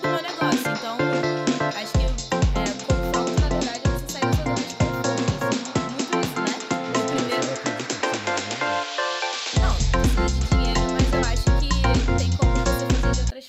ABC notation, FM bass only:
X:1
M:4/4
L:1/16
Q:"Swing 16ths" 1/4=126
K:F
V:1 name="FM bass" clef=bass
z16 | z2 F,,,2 z C,,2 z F,,, z F,,,2 z F,,,2 z | z2 B,,,2 z F,,2 z B,,, z B,,,2 z B,,,2 z | z2 F,,,2 z C,,2 z F,,, z F,,,3 D,,2 z |
z2 D,,2 z12 | z2 F,,,2 z C,,2 z C,, z F,,, z2 F,,,2 z | z2 B,,,2 z F,,2 z F,,, z B,,, z2 B,,,2 z |]